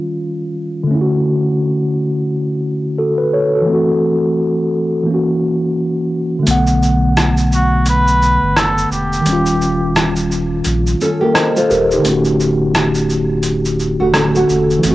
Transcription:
Already playing: tine electric piano D#3 G3 C#4 F4
0.83 tine electric piano D3 A3
0.91 tine electric piano C#4 E4
1.01 tine electric piano F#4
2.98 tine electric piano F#4 A4
3.18 tine electric piano B4
3.33 tine electric piano A4 C#5
3.55 tine electric piano F#4 A4
3.62 tine electric piano E3 A3
3.69 tine electric piano C4
3.73 tine electric piano F#4
5.03 tine electric piano E3 A#3
5.11 tine electric piano C#4 F#4
6.39 tine electric piano D3 A3
6.47 sub bass B1, tine electric piano B3, closed hi-hat, shaker
6.51 tine electric piano F#5
6.67 shaker
6.83 shaker
7.17 cross-stick, closed hi-hat, shaker
7.37 shaker
7.52 muted trumpet F#4, shaker
7.86 muted trumpet B4, closed hi-hat, shaker
8.07 shaker
8.22 shaker
8.43 sub bass G1
8.56 sub bass F#1, muted trumpet A4, cross-stick, closed hi-hat, shaker
8.78 shaker
8.91 sub bass E1, muted trumpet G4, shaker
9.13 shaker
9.21 tine electric piano D#3
9.25 sub bass D#1, tine electric piano G3 C#4, closed hi-hat, shaker
9.33 tine electric piano F4
9.46 shaker
9.62 shaker
9.96 cross-stick, closed hi-hat, shaker
10.16 shaker
10.32 shaker
10.65 sub bass A#1, closed hi-hat, shaker
10.87 shaker
11.01 nylon-string guitar C#4 A4, shaker
11.21 nylon-string guitar A#3 G4
11.34 tine electric piano C5 D#5, cross-stick, closed hi-hat, shaker
11.56 nylon-string guitar A3 F4, tine electric piano A4 C5, shaker
11.70 sub bass D#1, tine electric piano G4 A#4, shaker
11.91 tine electric piano D#4 G4, shaker
11.99 tine electric piano D3
12.03 sub bass D1, tine electric piano A3 C#4, closed hi-hat, shaker
12.10 tine electric piano F#4
12.25 shaker
12.40 shaker
12.75 cross-stick, closed hi-hat, shaker
12.95 shaker
13.10 shaker
13.43 closed hi-hat, shaker
13.65 shaker
13.80 shaker
14.00 sub bass E1, nylon-string guitar A3 F#4
14.13 sub bass D1, tine electric piano D3 A3 C#4, nylon-string guitar C#4 A4, cross-stick, closed hi-hat, shaker
14.19 tine electric piano F#4
14.35 nylon-string guitar A3 F#4, shaker
14.49 sub bass E1, shaker
14.70 shaker
14.79 tine electric piano E3 A3
14.83 sub bass F#1, tine electric piano C4, closed hi-hat, shaker
14.91 tine electric piano F#4

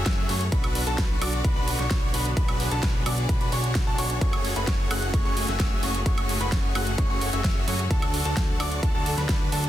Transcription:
Already playing: string section C#3 F#3 A3 G#4
0.06 analog synth bass F#2, supersaw synth A3 C#4 F#4 G#4 E5, grand piano E6, kick, snare, closed hi-hat
0.29 analog synth bass F#2, supersaw synth A3 C#4 F#4 G#4 C#5, grand piano C#6, open hi-hat
0.41 closed hi-hat
0.52 analog synth bass B1, string section D3 F#3 B3 F#4, supersaw synth D4 F#4 B4, grand piano B5, kick, closed hi-hat
0.64 closed hi-hat, high woodblock
0.75 open hi-hat
0.87 analog synth bass B1, supersaw synth D4 F#4 A4, grand piano A5, closed hi-hat
0.98 supersaw synth D4 F#4 B4, kick, snare, closed hi-hat
1.21 analog synth bass B1, supersaw synth D4 F#4 D5, grand piano D6, open hi-hat, high woodblock
1.33 closed hi-hat
1.44 supersaw synth D4 F#4 B4, grand piano B5, kick, closed hi-hat
1.56 analog synth bass B1, supersaw synth D4 F#4 B4, grand piano B5
1.68 open hi-hat
1.79 analog synth bass B1, supersaw synth D4 F#4 C#5, grand piano C#6, snare, closed hi-hat
1.91 supersaw synth D4 F#4 C#5, grand piano C#6, kick, snare, closed hi-hat
2.14 analog synth bass B1, supersaw synth D4 F#4 B4, grand piano B5, open hi-hat
2.25 closed hi-hat
2.37 supersaw synth D4 F#4 B4, string section G#4, grand piano B5, kick, closed hi-hat
2.48 closed hi-hat, high woodblock
2.60 open hi-hat
2.71 analog synth bass B1, supersaw synth D4 F#4 A4, grand piano A5, closed hi-hat
2.83 supersaw synth D4 F#4 B4, kick, snare, closed hi-hat
3.06 analog synth bass B1, supersaw synth D4 F#4 D5, grand piano D6, open hi-hat, high woodblock
3.18 closed hi-hat
3.29 supersaw synth D4 F#4 B4, grand piano B5, kick, closed hi-hat
3.41 analog synth bass B1, supersaw synth D4 F#4 B4, grand piano B5, closed hi-hat
3.52 analog synth bass B1, supersaw synth D4 F#4 C#5, grand piano C#6, open hi-hat
3.64 closed hi-hat
3.75 kick, snare, closed hi-hat
3.87 analog synth bass B1, supersaw synth D4 F#4 A4, grand piano A5
3.98 analog synth bass B1, supersaw synth D4 F#4 C#5, grand piano C#6, open hi-hat
4.10 closed hi-hat
4.21 analog synth bass F#1, string section C#3 A3 F#4 G#4, supersaw synth A3 C#4 F#4 G#4 C#5, grand piano C#6, kick, closed hi-hat
4.33 closed hi-hat, high woodblock
4.45 open hi-hat
4.56 analog synth bass F#1, supersaw synth A3 C#4 F#4 G#4 B4, grand piano B5, closed hi-hat
4.67 supersaw synth A3 C#4 F#4 G#4 C#5, grand piano C#6, kick, snare, closed hi-hat
4.91 analog synth bass F#1, supersaw synth A3 C#4 F#4 G#4 F#5, grand piano F#6, open hi-hat, high woodblock
5.02 closed hi-hat
5.14 supersaw synth A3 C#4 F#4 G#4 C#5, grand piano C#6, kick, closed hi-hat
5.25 analog synth bass F#1, supersaw synth A3 C#4 F#4 G#4 C#5, grand piano C#6
5.37 open hi-hat
5.48 analog synth bass F#1, supersaw synth A3 C#4 F#4 G#4 E5, grand piano E6, snare, closed hi-hat
5.60 supersaw synth A3 C#4 F#4 G#4 E5, kick, snare, closed hi-hat
5.83 analog synth bass F#1, supersaw synth A3 C#4 F#4 G#4 C#5, grand piano C#6, open hi-hat
5.94 closed hi-hat
6.06 supersaw synth A3 C#4 F#4 G#4 C#5, grand piano C#6, kick, closed hi-hat
6.18 closed hi-hat, high woodblock
6.29 open hi-hat
6.40 analog synth bass F#1, supersaw synth A3 C#4 F#4 G#4 B4, grand piano B5, closed hi-hat
6.52 analog synth bass F#1, supersaw synth A3 C#4 F#4 G#4 C#5, kick, snare, closed hi-hat
6.75 analog synth bass F#1, supersaw synth A3 C#4 F#4 G#4 F#5, grand piano F#6, open hi-hat, high woodblock
6.87 closed hi-hat
6.98 supersaw synth A3 C#4 F#4 G#4 C#5, grand piano C#6, kick, closed hi-hat
7.10 analog synth bass F#1, supersaw synth A3 C#4 F#4 G#4 C#5, grand piano C#6
7.21 open hi-hat
7.33 analog synth bass F#1, supersaw synth A3 C#4 F#4 G#4 E5, grand piano E6, closed hi-hat
7.44 supersaw synth A3 C#4 F#4 G#4 E5, kick, snare, closed hi-hat
7.67 analog synth bass F#2, supersaw synth A3 C#4 F#4 G#4 C#5, grand piano C#6, open hi-hat
7.79 closed hi-hat
7.91 analog synth bass D2, string section D3 F#3 A3, supersaw synth D4 F#4 A4, grand piano A5, kick, closed hi-hat
8.02 closed hi-hat, high woodblock
8.14 open hi-hat
8.25 analog synth bass D2, supersaw synth D4 F#4 A4, grand piano A5, closed hi-hat
8.37 supersaw synth D4 F#4 A4, kick, snare, closed hi-hat
8.60 analog synth bass D2, supersaw synth D4 F#4 D5, grand piano D6, open hi-hat, high woodblock
8.72 closed hi-hat
8.83 supersaw synth D4 F#4 A4, grand piano A5, kick, closed hi-hat
8.95 analog synth bass D2, supersaw synth D4 F#4 A4, grand piano A5
9.06 open hi-hat
9.17 analog synth bass D2, supersaw synth D4 F#4 B4, grand piano B5, snare, closed hi-hat
9.29 supersaw synth D4 F#4 B4, grand piano B5, kick, snare, closed hi-hat
9.52 analog synth bass D2, supersaw synth D4 F#4 A4, grand piano A5, open hi-hat
9.64 closed hi-hat

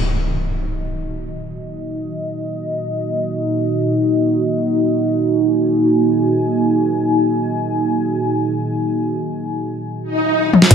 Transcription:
Already playing: analog synth pad A#3 D#4 F#4 D#5, impact
5.19 analog synth pad G#5
10.02 swell
10.53 high tom
10.62 snare
10.71 wobble bass D#1, kick, closed hi-hat, sub drop

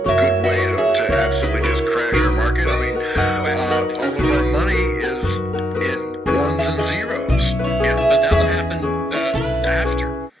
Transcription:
0.04 upright bass F#2, ukulele E4 F#4 A#4 C#5, vibraphone C#5
0.09 resonator guitar played with a steel bar A#4 E5
0.40 resonator guitar played with a steel bar F#4 D#5, vibraphone B4
0.56 ukulele E4 F#4 A#4 C#5
0.75 resonator guitar played with a steel bar G#4 E5, vibraphone C#5
0.88 ukulele E4 F#4 C#5
1.09 upright bass C#2, ukulele E4 F#4 A#4 C#5, resonator guitar played with a steel bar A#4 F#5, vibraphone C#5
1.40 resonator guitar played with a steel bar D#4 B4, ukulele E4 F#4 C#5, vibraphone G#4
1.61 ukulele E4 F#4 A#4 C#5, resonator guitar played with a steel bar E4 C#5, vibraphone A#4
2.12 upright bass B1, ukulele D#4 F#4 B4, resonator guitar played with a steel bar D#4 B4, vibraphone F#4
2.64 ukulele D#4 F#4 A#4 B4, resonator guitar played with a steel bar F#4 D#5, vibraphone B4
2.95 ukulele D#4 F#4 A#4
3.15 upright bass F#2, ukulele D#4 F#4 A#4 B4, resonator guitar played with a steel bar A#4 F#5, vibraphone D#5
3.46 ukulele D#4 F#4 A#4
3.67 ukulele D#4 F#4 A#4 B4, resonator guitar played with a steel bar A#4 F#5, vibraphone D#5
4.00 resonator guitar played with a steel bar C#4 A#4, vibraphone F#4
4.19 upright bass B1, ukulele D#4 F#4 B4, vibraphone F#4
4.23 resonator guitar played with a steel bar D#4 B4
4.71 ukulele D#4 F#4 A#4 B4
5.02 ukulele D#4 F#4 A#4
5.23 upright bass F#2, ukulele D#4 F#4 A#4 B4
5.53 ukulele D#4 F#4 A#4
5.75 ukulele D#4 F#4 A#4 B4
6.26 upright bass E2, ukulele C#4 E4 G#4 B4
6.59 resonator guitar played with a steel bar G#4 E5
6.77 ukulele C#4 E4 G#4 B4, resonator guitar played with a steel bar G#4 D#5
7.08 ukulele C#4 E4 B4
7.28 upright bass B1, resonator guitar played with a steel bar E4 C#5
7.59 ukulele C#4 E4 B4
7.64 resonator guitar played with a steel bar E4 C#5
7.80 ukulele C#4 E4 G#4 B4
7.97 resonator guitar played with a steel bar G#4 E5
8.31 upright bass E2, ukulele C#4 E4 G#4 B4, resonator guitar played with a steel bar G#4 E5
8.42 resonator guitar played with a steel bar D#5
8.82 ukulele C#4 E4 G#4 B4
9.12 ukulele C#4 E4 B4, resonator guitar played with a steel bar E4 C#5
9.34 upright bass B1, resonator guitar played with a steel bar E4 B4
9.64 ukulele C#4 E4 B4
9.84 ukulele C#4 E4 G#4 B4

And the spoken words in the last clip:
good way to, to absolutely just crash our market? I mean, uh, all of our money is in ones and zeros. Yeah, but that'll happen uh, after.